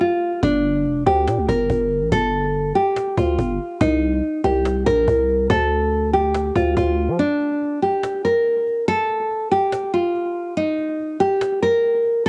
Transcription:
0.00 F4, cajon slap
0.43 G1 D4, cajon bass
0.64 cajon slap
0.85 F1, cajon slap
1.06 D2 G4
1.27 A#2, cajon slap
1.38 D2
1.49 G1 A#4, cajon bass
1.70 G1, cajon bass
1.91 cajon slap
2.01 A1
2.12 G1 A4, cajon bass
2.33 cajon slap
2.55 cajon slap
2.75 G4, cajon slap
2.96 cajon slap
3.17 D2 F4, cajon bass
3.39 G1, cajon bass
3.81 C2 D#4, cajon bass
4.02 cajon slap
4.24 cajon slap
4.44 C2 G4
4.65 cajon slap
4.86 A#1 A#4, cajon bass
5.08 C2, cajon bass
5.29 cajon slap
5.50 D2 A4, cajon bass
5.71 cajon slap
5.92 cajon slap
5.97 cajon slap
6.03 cajon slap
6.08 cajon slap
6.13 G4
6.34 cajon slap
6.55 D2 F4, cajon bass
6.77 D2 F4, cajon bass
7.08 F3
7.19 D4
7.40 cajon slap
7.61 cajon slap
7.82 G4, cajon slap
8.03 cajon slap
8.25 A#4, cajon slap
8.45 cajon slap
8.67 cajon slap
8.88 A4
9.09 cajon slap
9.31 cajon slap
9.51 G4, cajon slap
9.72 cajon slap
9.94 F4
10.14 cajon slap
10.57 D#4, cajon slap
10.78 cajon slap
11.00 cajon slap
11.20 G4, cajon slap
11.41 cajon slap
11.62 A#4, cajon slap
11.83 cajon slap
12.05 cajon slap

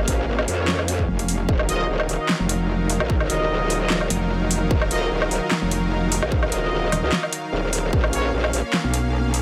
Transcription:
Already playing: A#3 C#4 F5
0.08 A#1, kick, closed hi-hat
0.28 G#1
0.39 low woodblock
0.48 F2, open hi-hat
0.59 F4 A#4 C#5
0.68 snare, clap
0.79 low woodblock
0.88 closed hi-hat
0.99 kick
1.08 F1
1.19 closed hi-hat
1.28 open hi-hat
1.49 D#1 D#3 F#3 D#4 A#4 F5, kick
1.59 low woodblock
1.69 F4 F#4 D#5, closed hi-hat
1.89 D#1
2.00 low woodblock
2.09 D#1, open hi-hat
2.20 F4 F#4 D#5
2.29 snare, clap
2.40 F1
2.49 closed hi-hat
2.90 open hi-hat
3.00 A#1, low woodblock
3.10 kick
3.20 low woodblock
3.30 D#1 F4 F#4 D#5, closed hi-hat
3.50 D#1
3.70 open hi-hat
3.81 F4 F#4 D#5
3.90 snare, clap
4.01 low woodblock
4.10 F1, closed hi-hat
4.51 open hi-hat
4.71 D#1, kick
4.82 low woodblock
4.91 F4 F#4 D#5, closed hi-hat
5.11 D#1
5.22 low woodblock
5.31 D#1, open hi-hat
5.42 F4 F#4 D#5
5.51 snare, clap
5.62 F1
5.71 closed hi-hat
6.12 open hi-hat
6.22 A#1, low woodblock
6.32 kick
6.43 low woodblock
6.52 D#1 F4 F#4 D#5, closed hi-hat
6.72 D#1
6.92 D#1, open hi-hat, low woodblock
7.03 C#2 F4 F#4 D#5
7.12 snare, clap
7.23 low woodblock
7.33 closed hi-hat
7.53 D#1
7.73 open hi-hat
7.93 A#1 A#3 C#4, kick
8.04 low woodblock
8.13 F4 A#4 C#5, closed hi-hat
8.33 A#1
8.44 low woodblock
8.53 A#1, open hi-hat
8.64 F4 A#4 C#5
8.73 snare, clap
8.84 B1
8.94 closed hi-hat
9.34 open hi-hat

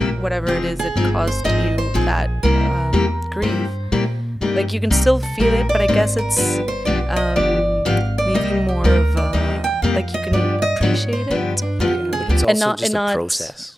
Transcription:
Already playing: A#1 A#4
0.46 F1 F3 C4 D#4 G4 G#4
0.79 G#4
0.96 G1 F3 C4 D#4 G#4
1.27 C5
1.44 G#1 F3 C4 D#4 G#4 D#5
1.78 C5
1.94 A#1 F3 C4 D#4 G#4
2.43 C2 C3 G3 A#3 E4 G4 A#4
2.93 E2 C3 G3 A#3 E4 G4
3.42 G2 C3 G3 A#3 E4 G4 C5
3.92 A#2 C3 G3 A#3 E4 G4
4.41 G2 C3 G3 A#3 D#4 G4
4.90 C2 C3 G3 A#3 D#4 G4
5.23 A4
5.39 A#1 C3 G3 A#3 D#4 G4 A#4
5.69 D5
5.88 G#1 C3 G3 A#3 D#4 G4 C5
6.18 A#4
6.36 G1 D3 F3 B3 D4 G4 B4
6.68 C5
6.85 B1 D3 F3 B3 D4 G4 D5
7.16 D#5
7.36 G1 D3 F3 B3 D4 G4 D5
7.85 G#1 D3 F3 B3 D4 G4 F5
8.18 D5
8.34 C2 C3 G3 A#3 D#4 G4 D#5
8.69 G4
8.84 D2 C3 G3 A#3 D#4 G4 A#4
9.17 D5
9.33 D#2 C3 G3 A#3 D#4 G4 D#5
9.64 G5
9.82 F2 C3 G3 A#3 D#4 G4 F5
10.14 D#5
10.31 G2 D3 F3 B3 D4 G4 D5
10.62 D#5
10.80 G#2 D3 F3 B3 D4 G4 C#5
11.13 C5
11.30 G2 D3 F3 B3 D4 G4 B4
11.62 D4
11.79 F2 D3 F3 B3 D4 F4 G4
12.13 G#4
12.28 D2 D3 F3 B3 D4 G4

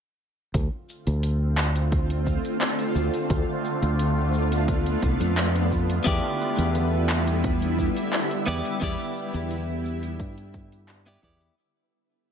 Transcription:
0.54 D2 D3 A3 C4 F4, kick, closed hi-hat, shaker
0.89 shaker
1.07 D2, closed hi-hat, shaker
1.23 closed hi-hat, shaker
1.58 clap, shaker
1.76 closed hi-hat, shaker
1.92 kick, closed hi-hat, shaker
2.10 closed hi-hat
2.27 kick, shaker
2.45 closed hi-hat, shaker
2.61 clap, closed hi-hat, shaker
2.79 closed hi-hat
2.95 D2, shaker
3.14 closed hi-hat, shaker
3.30 D2 B3, kick, closed hi-hat, shaker
3.65 shaker
3.82 D2, closed hi-hat, shaker
3.99 closed hi-hat, shaker
4.34 shaker
4.52 closed hi-hat, shaker
4.68 kick, closed hi-hat, shaker
4.86 closed hi-hat
5.03 C2, kick, shaker
5.20 F2, closed hi-hat, shaker
5.38 clap, closed hi-hat, shaker
5.56 closed hi-hat
5.72 kick, shaker
5.90 closed hi-hat, shaker
6.04 E2 G3 B3 E4 G4 D5, kick, closed hi-hat, shaker
6.41 shaker
6.58 E2, closed hi-hat, shaker
6.75 closed hi-hat, shaker
7.09 clap, shaker
7.28 closed hi-hat, shaker
7.44 kick, closed hi-hat, shaker
7.62 closed hi-hat
7.79 kick, shaker
7.97 closed hi-hat, shaker
8.13 clap, closed hi-hat, shaker
8.31 closed hi-hat
8.46 E2 B3 E4 G4 D5, shaker
8.65 closed hi-hat, shaker
8.80 E2 B3 E4 G4 D5, kick, closed hi-hat, shaker
9.16 shaker
9.34 E2, closed hi-hat, shaker
9.51 closed hi-hat, shaker
9.85 shaker
10.03 closed hi-hat, shaker
10.20 G2, kick, closed hi-hat, shaker
10.38 closed hi-hat
10.54 kick, shaker
10.72 closed hi-hat, shaker
10.89 clap, closed hi-hat, shaker
11.06 B3 E4 G4 D5, closed hi-hat
11.22 E2 B3 E4 G4 D5, kick, shaker
11.41 closed hi-hat, shaker

